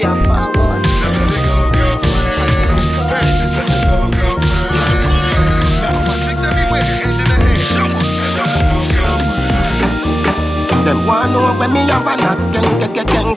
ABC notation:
X:1
M:4/4
L:1/16
Q:"Swing 16ths" 1/4=90
K:Fmix
V:1 name="Oboe"
e2 c4 d2 e4 d4 | e2 f4 f2 z2 B2 d4 | e2 f4 f4 B2 d4 | e2 f2 z2 f4 B2 d4 |
e4 c2 B6 z4 |]
V:2 name="Steel-string acoustic guitar"
[F,B,EG]3 [B,EG] [F,B,EG]2 [F,B,EG] [B,EG]2 [B,EG] [F,B,EG] [B,EG] [F,B,EG] [B,EG]2 [B,EG] | [E,_G,B,F]3 [G,B,F] [G,B,F]2 [E,G,B,F] [G,B,F]2 [G,B,F] [E,G,B,F] [G,B,F] [E,G,B,F] [G,B,F]2 [G,B,F] | [E,_G,B,F]3 [G,B,F] [G,B,F]2 [E,G,B,F] [G,B,F]2 [G,B,F] [E,G,B,F]2 [E,G,B,F] [G,B,F] [F,B,E=G]2- | [F,B,EG]3 [B,EG] [F,B,EG]2 [F,B,EG]3 [B,EG] [F,B,EG] [B,EG] [F,B,EG] [B,EG]2 [B,EG] |
[F,B,EG]3 [B,EG] [F,B,EG]2 [F,B,EG] [B,EG]2 [B,EG] [F,B,EG]2 [F,B,EG] [B,EG]2 [B,EG] |]
V:3 name="Analog synth bass" clef=bass
F,,3 G,,3 F,,2 C,,2 B,,,2 B,,,2 D,,2 | E,,3 D,,3 C,,2 B,,,2 E,,2 D,,2 D,,2 | E,,3 D,,3 C,,2 B,,,2 B,,,2 F,,2 F,,2- | F,,3 E,,3 D,,2 C,,2 B,,,2 E,,2 E,,2 |
F,,3 G,,3 F,,2 z F, F,, F,, B,, z A,,,2 |]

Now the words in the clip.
yeah forward. Now let it go, girlfriend. Touch your toe, girlfriend. Now chicks everywhere, hands in the air. Show 'em. Let 'em know. Them want know when me have a knock, ken, ken, ken, ken,